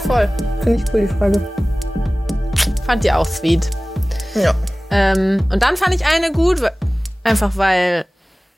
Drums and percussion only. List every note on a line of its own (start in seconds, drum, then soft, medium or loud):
0.15 kick loud
0.39 closed hi-hat medium
0.63 kick loud
0.86 closed hi-hat medium
1.10 kick loud
1.34 closed hi-hat medium
1.58 kick loud
1.82 closed hi-hat medium
2.06 kick medium
2.29 closed hi-hat medium
2.53 kick loud
2.77 closed hi-hat medium
3.01 kick medium
3.25 closed hi-hat medium
3.48 kick loud
3.72 closed hi-hat medium
3.96 kick medium
4.20 closed hi-hat medium
4.44 kick loud
4.67 closed hi-hat medium
4.91 kick medium
5.15 closed hi-hat medium
5.39 kick loud
5.63 closed hi-hat medium
5.86 kick medium
6.10 closed hi-hat medium
6.34 kick loud
6.58 closed hi-hat medium
6.82 kick medium
7.05 closed hi-hat medium
7.29 kick loud
7.29 snare medium
7.29 clap medium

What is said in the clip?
voll. Finde ich cool, die Frage. Fand die auch sweet. Ja. Ähm, und dann fand ich eine gut, einfach weil,